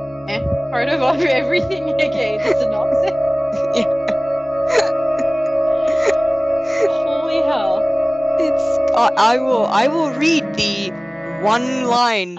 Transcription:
0, 0, Header, 1, 5, 480
1, 0, Start_track
1, 0, Key_signature, 4, "minor"
1, 0, Tempo, 500000
1, 11490, End_track
2, 0, Start_track
2, 0, Title_t, "Ambient pad"
2, 0, Program_c, 0, 92
2, 0, Note_on_c, 0, 73, 79
2, 0, Note_on_c, 0, 75, 68
2, 0, Note_on_c, 0, 76, 71
2, 11490, Note_off_c, 0, 73, 0
2, 11490, Note_off_c, 0, 75, 0
2, 11490, Note_off_c, 0, 76, 0
2, 11490, End_track
3, 0, Start_track
3, 0, Title_t, "Singing bowl"
3, 0, Program_c, 1, 14
3, 9132, Note_on_c, 1, 56, 57
3, 11490, Note_off_c, 1, 56, 0
3, 11490, End_track
4, 0, Start_track
4, 0, Title_t, "Cello"
4, 0, Program_c, 2, 42
4, 9120, Note_on_c, 2, 51, 83
4, 10257, Note_on_c, 2, 52, 83
4, 10271, Note_off_c, 2, 51, 0
4, 11364, Note_on_c, 2, 54, 86
4, 11378, Note_off_c, 2, 52, 0
4, 11490, Note_off_c, 2, 54, 0
4, 11490, End_track
5, 0, Start_track
5, 0, Title_t, "Synth drone"
5, 0, Program_c, 3, 95
5, 0, Note_on_c, 3, 37, 77
5, 0, Note_on_c, 3, 49, 82
5, 9113, Note_off_c, 3, 37, 0
5, 9117, Note_off_c, 3, 49, 0
5, 9124, Note_on_c, 3, 37, 74
5, 9129, Note_on_c, 3, 49, 68
5, 11490, Note_off_c, 3, 37, 0
5, 11490, Note_off_c, 3, 49, 0
5, 11490, End_track
0, 0, End_of_file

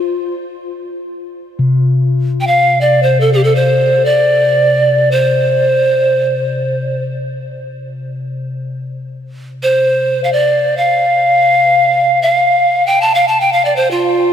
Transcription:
0, 0, Header, 1, 3, 480
1, 0, Start_track
1, 0, Tempo, 500000
1, 13753, End_track
2, 0, Start_track
2, 0, Title_t, "Pan flute"
2, 0, Program_c, 0, 75
2, 0, Note_on_c, 0, 65, 71
2, 330, Note_off_c, 0, 65, 0
2, 2311, Note_on_c, 0, 79, 60
2, 2372, Note_on_c, 0, 77, 84
2, 2386, Note_off_c, 0, 79, 0
2, 2691, Note_off_c, 0, 77, 0
2, 2697, Note_on_c, 0, 74, 73
2, 2907, Note_on_c, 0, 72, 68
2, 2922, Note_off_c, 0, 74, 0
2, 3077, Note_on_c, 0, 69, 64
2, 3092, Note_off_c, 0, 72, 0
2, 3193, Note_off_c, 0, 69, 0
2, 3198, Note_on_c, 0, 67, 62
2, 3301, Note_on_c, 0, 69, 65
2, 3316, Note_off_c, 0, 67, 0
2, 3412, Note_on_c, 0, 72, 72
2, 3427, Note_off_c, 0, 69, 0
2, 3892, Note_on_c, 0, 74, 88
2, 3907, Note_off_c, 0, 72, 0
2, 4910, Note_on_c, 0, 72, 74
2, 4925, Note_off_c, 0, 74, 0
2, 6748, Note_off_c, 0, 72, 0
2, 9245, Note_on_c, 0, 72, 77
2, 9799, Note_off_c, 0, 72, 0
2, 9830, Note_on_c, 0, 77, 50
2, 9913, Note_on_c, 0, 74, 68
2, 9928, Note_off_c, 0, 77, 0
2, 10342, Note_on_c, 0, 77, 86
2, 10357, Note_off_c, 0, 74, 0
2, 11728, Note_off_c, 0, 77, 0
2, 11734, Note_on_c, 0, 77, 76
2, 12352, Note_on_c, 0, 79, 78
2, 12367, Note_off_c, 0, 77, 0
2, 12493, Note_on_c, 0, 81, 78
2, 12508, Note_off_c, 0, 79, 0
2, 12621, Note_on_c, 0, 77, 81
2, 12635, Note_off_c, 0, 81, 0
2, 12749, Note_on_c, 0, 81, 78
2, 12763, Note_off_c, 0, 77, 0
2, 12869, Note_on_c, 0, 79, 75
2, 12884, Note_off_c, 0, 81, 0
2, 12985, Note_on_c, 0, 77, 76
2, 12999, Note_off_c, 0, 79, 0
2, 13104, Note_on_c, 0, 74, 75
2, 13118, Note_off_c, 0, 77, 0
2, 13211, Note_on_c, 0, 72, 74
2, 13225, Note_off_c, 0, 74, 0
2, 13352, Note_on_c, 0, 65, 70
2, 13366, Note_off_c, 0, 72, 0
2, 13753, Note_off_c, 0, 65, 0
2, 13753, End_track
3, 0, Start_track
3, 0, Title_t, "Singing bowl"
3, 0, Program_c, 1, 14
3, 1526, Note_on_c, 1, 48, 67
3, 8788, Note_off_c, 1, 48, 0
3, 13753, End_track
0, 0, End_of_file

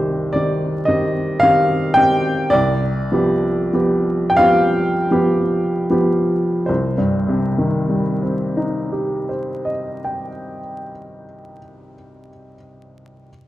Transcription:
0, 0, Header, 1, 2, 480
1, 0, Start_track
1, 0, Key_signature, -3, "minor"
1, 0, Tempo, 1054482
1, 644, Tempo, 1107011
1, 1124, Time_signature, 6, 3, 24, 8
1, 1124, Tempo, 1204819
1, 1604, Tempo, 1376147
1, 2084, Tempo, 1578947
1, 2564, Tempo, 1466993
1, 4787, End_track
2, 0, Start_track
2, 0, Title_t, "Upright piano"
2, 0, Program_c, 0, 0
2, 0, Control_c, 0, 64, 127
2, 0, Note_on_c, 0, 36, 60
2, 0, Note_on_c, 0, 51, 45
2, 0, Note_on_c, 0, 60, 45
2, 0, Note_on_c, 0, 67, 51
2, 0, Note_on_c, 0, 72, 79
2, 143, Note_off_c, 0, 51, 0
2, 143, Note_off_c, 0, 60, 0
2, 145, Note_off_c, 0, 67, 0
2, 148, Note_on_c, 0, 74, 86
2, 154, Note_off_c, 0, 72, 0
2, 161, Note_on_c, 0, 51, 44
2, 161, Note_on_c, 0, 60, 43
2, 163, Note_on_c, 0, 67, 50
2, 382, Note_off_c, 0, 51, 0
2, 382, Note_off_c, 0, 60, 0
2, 383, Note_off_c, 0, 67, 0
2, 388, Note_on_c, 0, 75, 89
2, 393, Note_off_c, 0, 74, 0
2, 401, Note_on_c, 0, 51, 50
2, 401, Note_on_c, 0, 60, 40
2, 402, Note_on_c, 0, 67, 49
2, 627, Note_off_c, 0, 51, 0
2, 627, Note_off_c, 0, 60, 0
2, 627, Note_off_c, 0, 67, 0
2, 635, Note_on_c, 0, 77, 117
2, 638, Note_off_c, 0, 75, 0
2, 649, Note_on_c, 0, 51, 49
2, 651, Note_on_c, 0, 60, 53
2, 652, Note_on_c, 0, 67, 54
2, 867, Note_off_c, 0, 51, 0
2, 868, Note_off_c, 0, 60, 0
2, 868, Note_off_c, 0, 67, 0
2, 871, Note_on_c, 0, 79, 120
2, 877, Note_off_c, 0, 77, 0
2, 883, Note_on_c, 0, 51, 44
2, 883, Note_on_c, 0, 60, 50
2, 886, Note_on_c, 0, 67, 58
2, 1107, Note_off_c, 0, 51, 0
2, 1107, Note_off_c, 0, 60, 0
2, 1109, Note_off_c, 0, 67, 0
2, 1115, Note_on_c, 0, 74, 107
2, 1119, Note_off_c, 0, 79, 0
2, 1126, Note_off_c, 0, 36, 0
2, 1126, Note_on_c, 0, 36, 74
2, 1132, Control_c, 0, 64, 0
2, 1201, Control_c, 0, 64, 127
2, 1350, Note_off_c, 0, 36, 0
2, 1361, Note_on_c, 0, 53, 57
2, 1364, Note_on_c, 0, 59, 52
2, 1367, Note_on_c, 0, 67, 60
2, 1590, Note_off_c, 0, 53, 0
2, 1591, Note_off_c, 0, 59, 0
2, 1593, Note_off_c, 0, 67, 0
2, 1606, Note_on_c, 0, 53, 54
2, 1608, Note_on_c, 0, 59, 59
2, 1610, Note_on_c, 0, 67, 61
2, 1796, Note_off_c, 0, 74, 0
2, 1803, Note_on_c, 0, 79, 88
2, 1821, Note_off_c, 0, 53, 0
2, 1822, Note_off_c, 0, 59, 0
2, 1823, Note_off_c, 0, 67, 0
2, 1827, Note_on_c, 0, 77, 118
2, 1835, Note_off_c, 0, 79, 0
2, 1836, Note_on_c, 0, 53, 57
2, 1837, Note_on_c, 0, 59, 56
2, 1837, Note_on_c, 0, 67, 63
2, 2071, Note_off_c, 0, 53, 0
2, 2071, Note_off_c, 0, 59, 0
2, 2071, Note_off_c, 0, 67, 0
2, 2086, Note_on_c, 0, 53, 60
2, 2089, Note_on_c, 0, 59, 63
2, 2089, Note_on_c, 0, 67, 72
2, 2315, Note_off_c, 0, 53, 0
2, 2316, Note_off_c, 0, 59, 0
2, 2316, Note_off_c, 0, 67, 0
2, 2323, Note_off_c, 0, 77, 0
2, 2327, Note_on_c, 0, 53, 64
2, 2328, Note_on_c, 0, 59, 55
2, 2330, Note_on_c, 0, 67, 63
2, 2552, Note_off_c, 0, 53, 0
2, 2552, Note_off_c, 0, 59, 0
2, 2553, Note_off_c, 0, 67, 0
2, 2558, Note_on_c, 0, 72, 72
2, 2566, Note_on_c, 0, 36, 63
2, 2570, Control_c, 0, 64, 0
2, 2651, Control_c, 0, 64, 127
2, 2661, Note_on_c, 0, 43, 61
2, 2761, Note_on_c, 0, 48, 65
2, 2858, Note_on_c, 0, 51, 58
2, 2959, Note_on_c, 0, 55, 48
2, 3070, Note_on_c, 0, 60, 51
2, 3181, Note_on_c, 0, 63, 55
2, 3297, Note_on_c, 0, 67, 48
2, 3412, Note_off_c, 0, 72, 0
2, 3417, Note_on_c, 0, 72, 48
2, 3535, Note_on_c, 0, 75, 54
2, 3548, Note_off_c, 0, 36, 0
2, 3643, Note_off_c, 0, 43, 0
2, 3665, Note_on_c, 0, 79, 47
2, 3744, Note_off_c, 0, 48, 0
2, 3841, Note_off_c, 0, 51, 0
2, 3941, Note_off_c, 0, 55, 0
2, 4053, Note_off_c, 0, 60, 0
2, 4164, Note_off_c, 0, 63, 0
2, 4279, Note_off_c, 0, 67, 0
2, 4399, Note_off_c, 0, 72, 0
2, 4483, Note_off_c, 0, 75, 0
2, 4484, Note_off_c, 0, 79, 0
2, 4727, Control_c, 0, 64, 0
2, 4787, End_track
0, 0, End_of_file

